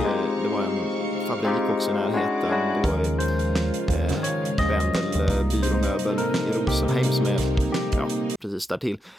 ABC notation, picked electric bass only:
X:1
M:4/4
L:1/16
Q:"Swing 16ths" 1/4=86
K:Ebmix
V:1 name="Picked electric bass" clef=bass
z16 | E,,4- E,, z E,, E,3 E,,2 z E,, C,,2- | C,,2 z4 C,, C,3 C,,2 z4 |]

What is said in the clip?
eh, det var en fabrik också i närheten då i eh, Wendel byråmöbel i Rosenheim som är ja, precis där till.